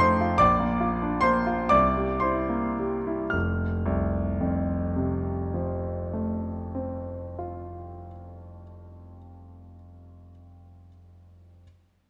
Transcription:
grand piano
Already playing: F2 D#4 F4 D5 D6
0.00 A3 C5 C6
0.21 F4
0.38 A#1 D5 D6
0.60 A#3
0.81 F4
1.02 D4
1.21 A#3 C5 C6
1.47 F4
1.69 C2 D5 D6
1.97 G3
2.20 E4 C5 C6
2.49 A#3
2.79 G3
3.07 E4
3.30 F1 F6
3.86 C2
4.41 F2
4.96 C3
5.54 F3
6.13 A3
6.75 C4
7.39 F4

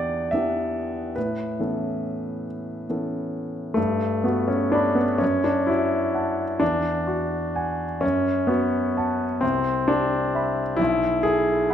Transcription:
grand piano
Already playing: E2 E3 B3 D4 G4 D5 F#5 G5
0.31 E3 B3 D4 G4 E5
1.16 A2 B4
1.59 E3 B3 C#4 A4
2.89 E3 B3 C#4 A4
3.74 G2 A3
4.24 B3 F#4
4.48 C#4
4.72 D4 D5 B5
4.95 B3
5.18 F#2 C#4
5.44 D4
5.67 E4 F#4
6.14 F#5 A5
6.60 E2 D4
7.07 F#4
7.56 F#5 G#5
8.01 F#2 C#4
8.47 B3 F#4
8.97 F#5 A5
9.41 C2 C4
9.88 D4 G4
10.35 E5 B5
10.76 B1 E4
11.23 G#4 A4
11.70 F#5

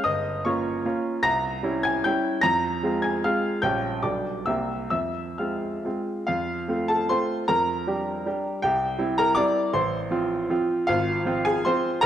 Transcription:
grand piano
0.04 G1 D#5 D#6
0.45 A#3 C#4 F4 C#5 C#6
0.85 A#3 C#4 F4
1.23 C2 A#5 A#6
1.63 G3 C#4 E4
1.83 G#5 G#6
2.04 G3 C#4 E4 G5 G6
2.41 F2 A#5 A#6
2.83 G#3 C4 F4
3.02 G#5 G#6
3.24 G#3 C4 F4 F5 F6
3.62 A#1 G3 C#4 G4 G5 G6
4.03 B1 G3 D4 G4 D5 D6
4.46 C2 A#3 C4 G4 E5 E6
4.90 F2 E5 E6
5.38 G#3 C4 F4 F5 F6
5.85 G#3 C4 F4
6.27 F2 F4 F5
6.68 A3 C4 F4
6.88 A4 A5
7.09 A3 C4 F4 C5 C6
7.48 F2 A#4 A#5
7.87 G3 D4 G4
8.26 G3 D4 G4
8.62 C2 G4 G5
8.98 G3 C4 E4
9.18 A#4 A#5
9.35 G3 C4 E4 D5 D6
9.73 A1 C5 C6
10.11 F3 C4 F4
10.50 F3 C4 F4
10.87 G#1 F4 F5
11.25 F3 C4 F4
11.45 G#4 G#5
11.65 F3 C4 F4 C5 C6
12.01 A#4 A#5

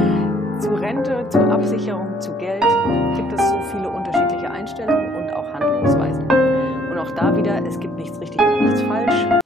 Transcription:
upright piano
Already playing: F2 D#3 G#3 F4
0.62 G#4
0.96 C5
1.34 A#2 G#3 C#4 D4 F#4
2.62 A#4 A#5
2.85 D#2 C3 G3
2.89 F4
3.38 G4 G5
4.14 F4 F5
4.88 D#4 D#5
5.61 D4 D5
5.81 D#2 A#2 C#3 D#3 C#4 F4 C#5
6.30 C4 C5
7.21 A#2 F3 A#3 C4 D#4
8.39 G#4 G#5
8.60 G#2 G#3 A#3
8.65 C4
9.08 F4 F5
9.31 F4 F5

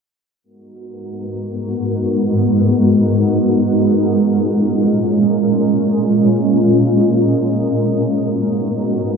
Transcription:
ambient pad
0.44 G#2 G#3 B3 F#4 A#4
4.13 A#2 C#4 F4
7.82 G#2 B3 F#4

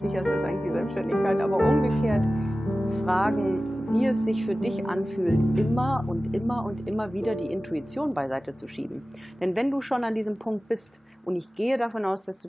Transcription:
grand piano
Already playing: D2 D3 G3 D5
0.25 D4 A#4
0.69 A#3
1.12 G3 G4
1.59 D2 A4
2.11 A2
2.66 G3
3.24 C#4
3.88 A3
4.60 G3
5.27 D2 A2 F4
7.20 F4 A4 D5

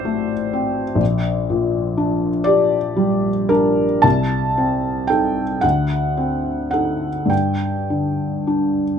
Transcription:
felt piano
Already playing: A1 A2 C4 F#4 C5 D5 E5
0.05 A3
0.53 C4
0.95 A#1
1.50 A#2
1.97 D4
2.44 G4 D5
2.96 G3
3.49 D4 A#4
4.02 C2 A5
4.58 C4
5.07 D#4 A4 G5
5.61 D2 F#5
6.17 C4
6.71 D#4 A4 F#5
7.26 G2
7.30 G5
7.90 D3
8.47 D4

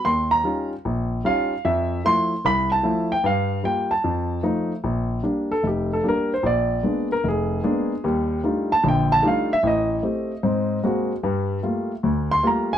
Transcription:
grand piano
0.05 D#2 C6
0.31 A#5
0.44 G3 C#4 D#4 F4
0.85 A#1
1.24 G3 C#4 D#4 F4 F5
1.65 F2 E5
2.05 F3 A3 E4 C6
2.45 C2 B5
2.72 A5
2.83 F3 A3 E4
3.12 G5
3.24 G2 F5
3.63 G3 A#3 F4 G5
3.91 A5
4.04 F2
4.43 F3 A3 D#4
4.84 A#1
5.23 G3 A#3 D4
5.51 A4
5.63 F1 G4
5.93 A4
6.03 G3 A#3 D4
6.08 A#4
6.34 C5
6.43 A#1 D5
6.83 G#3 A#3 B3 D4
7.12 A#4
7.24 F1
7.28 G#4
7.63 G#3 A#3 B3 D4
8.04 D#2 G3
8.43 G3 A3 D4 D#4 F4
8.72 A5
8.83 A#1 D3
8.88 G5
9.12 A5
9.22 G3 A3 D4 D#4 F4
9.27 F5
9.53 E5
9.63 A1
9.67 D#5
10.03 A3 C4 G4
10.43 G#2 C4
10.84 G#3 A#3 C4 F#4
11.23 G2 G3
11.63 G3 A3 A#3 F4
12.03 D2
12.31 C6
12.43 G3 A3 A#3 F4 A#5
12.73 G#5

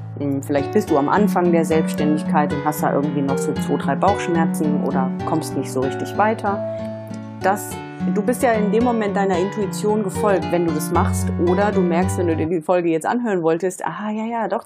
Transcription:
nylon-string guitar
Already playing: A2 E3 C#4 E4 A4
0.58 D4 F#4
0.87 D3 F#4 A4
1.17 F#3
1.45 F#3 A3
1.71 F#3 B4 D5
1.98 F#3 A3 A4 C#5
2.25 F#3
2.50 D3 G#4 B4
2.78 F3
3.03 F3 G#3
3.29 F3 G4 A#4
3.56 F3 G#3 F4 G#4
3.82 F3
4.08 D3 F#4 B4
4.35 F#3
4.63 F#3 A3
4.90 F#3 F#4 A4
5.19 B2 D4 G4
5.51 G3
5.82 A2 C#4 F#4
6.15 A3
6.46 A3 C#4 E4
6.79 A3
7.10 A3 C#4
7.41 A3 D4 F#4
7.71 D3 F#4 A4
8.00 F#3
8.28 D4
8.41 A4 C#5
8.54 F#3 B4 D5
8.81 D4 A4 C#5
9.08 F#3
9.33 D3 G#4 B4
9.62 F3
9.89 D4
10.15 F3 G4 A#4
10.29 E4 G4
10.42 D4 F4 G#4
10.68 F3 D4 F4
10.95 F#2 F#4 A4
11.21 F#3
11.47 D4 G4 B4
11.61 A4 C#5
11.72 F#3 B4 D5
12.02 G2 G4 B4
12.31 E3 B3

